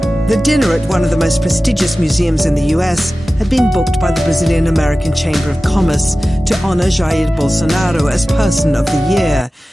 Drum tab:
HH |x-x-x-x-xxx-x-x-|x-x-x-x-xxx-x-x-|x-xxx-x-xxx-x-o-|x-x-x-x-xxx-x-x-|
CP |----x-------x---|----x-------x---|----x-------x---|----x-------x---|
SD |----o--o----o---|----o--o----o---|----o--o----o---|----o--o----o---|
BD |o-----o-o-o---o-|o-----o-o-o---o-|o-----o-o-o---o-|o-----o-o-o---o-|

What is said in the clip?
The dinner at one of the most prestigious museums in the US had been booked by the Brazilian American Chamber of Commerce to honour Jair Bolsonaro as Person of the Year.